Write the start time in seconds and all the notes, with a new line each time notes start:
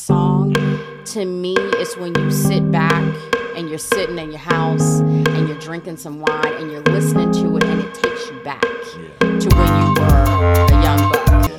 0.09 D3 G3 B3 G4
0.55 D3 G3 B3 G4, cross-stick
1.56 cross-stick
1.73 cross-stick
2.15 D3 G3 B3 G4, cross-stick
2.44 D#3 G3 C4 G4
2.90 D#3 G3 C4 G4, cross-stick
3.33 cross-stick
3.92 cross-stick
4.50 D#3 A#3 C4 G#4, cross-stick
4.79 D#3 A#3 C4 G#4
5.25 D#3 A#3 C4 G#4, cross-stick
6.27 cross-stick
6.43 cross-stick
6.86 D#3 A#3 C4 G#4, cross-stick
7.15 F3 G#3 C4 G#4
7.61 F3 G#3 C4 G#4, cross-stick
8.04 cross-stick
8.63 cross-stick
9.21 F3 G#3 C4 G#4, cross-stick
9.50 G2 D3 G3 B3 G4, kick, high agogo, shaker
9.67 shaker
9.81 high agogo
9.96 G2 D3 G3 B3 G4, cross-stick, shaker
10.10 kick, shaker
10.26 high agogo, shaker
10.39 F2
10.55 high agogo, shaker
10.68 G2, kick, shaker
10.85 shaker
10.98 high agogo, shaker
11.14 cross-stick, shaker
11.27 G2, kick, low woodblock, shaker
11.43 shaker